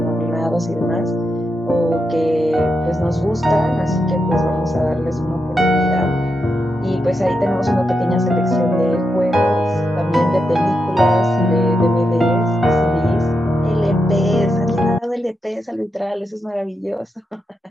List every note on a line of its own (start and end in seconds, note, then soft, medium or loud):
0.00 2.54 A#2 medium
0.00 0.78 F3 soft
0.00 0.78 A#3 soft
0.00 0.78 D4 soft
0.00 1.65 F4 medium
0.00 1.65 D5 medium
0.81 1.66 F3 soft
0.81 1.67 A#3 soft
0.81 1.67 D4 soft
1.69 2.55 F3 soft
1.69 2.55 A#3 soft
1.69 2.55 D4 soft
1.69 1.90 D5 soft
1.92 2.54 F5 soft
2.53 4.28 A#4 medium
2.53 3.43 D#5 soft
2.53 3.39 F#5 medium
2.58 4.29 D#2 soft
3.01 4.28 A#2 soft
3.43 4.30 D#3 soft
3.43 4.28 D#5 medium
3.43 4.28 F#5 medium
3.43 4.27 A#5 medium
3.89 4.31 F#3 soft
4.31 5.96 D#2 medium
4.31 5.96 B4 soft
4.31 5.96 D#5 soft
4.31 5.12 G#5 medium
4.75 5.96 B2 soft
5.17 5.98 D#3 soft
5.57 5.99 F#3 soft
5.57 8.06 A#4 medium
5.57 7.45 F#5 loud
6.02 7.64 C#2 medium
6.43 7.65 A#2 soft
6.85 7.66 C#3 soft
7.26 7.67 A#3 soft
7.26 7.46 A#5 medium
7.46 7.66 F#5 medium
7.67 9.29 B2 medium
7.67 7.87 G#5 medium
7.89 8.28 F#5 medium
8.09 9.30 F#3 medium
8.30 8.50 F5 medium
8.51 9.31 B3 soft
8.51 8.71 D#5 medium
8.72 9.29 C#5 medium
8.93 9.32 D#4 medium
9.33 10.94 G#2 medium
9.33 10.95 B4 medium
9.33 10.95 D#5 medium
9.33 10.18 G#5 medium
9.74 10.94 D#3 medium
10.14 10.96 B3 medium
10.14 10.58 B5 medium
10.55 10.97 D#4 medium
10.55 10.94 G#5 medium
10.97 11.78 A#2 medium
10.97 12.17 D#5 medium
10.97 12.18 F#5 medium
10.97 12.25 A#5 loud
11.38 11.78 F#3 medium
11.80 12.61 A#2 medium
12.21 12.62 F3 medium
12.21 12.64 F5 medium
12.62 14.98 D#2 medium
12.62 14.98 A#4 medium
12.62 14.98 D#5 medium
12.62 14.98 F#5 medium
13.04 14.73 A#2 medium
13.46 14.98 D#3 medium
13.90 14.76 F#3 medium
14.33 14.98 A#3 medium
14.78 14.98 F#3 medium
14.78 14.98 G#5 medium